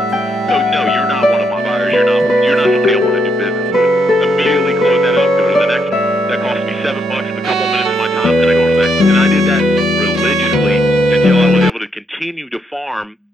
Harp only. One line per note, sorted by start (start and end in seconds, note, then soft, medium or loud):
0.00 0.39 A4 medium
0.00 0.87 E5 medium
0.00 0.18 F#5 medium
0.12 0.54 G5 medium
0.48 2.09 F#5 medium
0.87 2.59 E5 medium
1.23 3.07 D5 medium
1.93 2.29 B4 medium
2.30 3.74 B4 medium
2.65 2.90 F#4 medium
2.84 5.20 G4 medium
3.01 4.08 A4 medium
3.74 4.81 B4 medium
4.09 4.45 A4 medium
4.45 6.65 A4 medium
4.81 6.86 B4 medium
5.17 5.61 C#5 medium
5.55 7.39 D5 medium
5.92 7.81 E5 medium
8.24 10.56 E2 medium
8.99 10.56 G3 soft
8.99 11.23 E4 soft
9.03 11.47 F#4 soft
10.52 11.70 D2 medium
11.23 11.70 F#3 soft
11.23 11.70 D4 soft
11.23 11.70 E4 soft